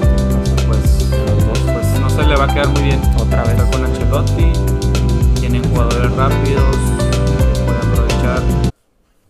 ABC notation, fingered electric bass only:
X:1
M:4/4
L:1/16
Q:"Swing 16ths" 1/4=110
K:C
V:1 name="Fingered electric bass" clef=bass
C,,2 z C,,2 z C,,2 z G,,, z C,, z G,,,2 z | C,,2 z C,,2 z C,,2 z G,,, z C,, z G,,,2 z | B,,,2 z B,,,2 z B,,,2 z A,,, z B,,, z A,,,2 z | B,,,2 z B,,,2 z B,,,2 z A,,, z B,,, z B,,,2 z |]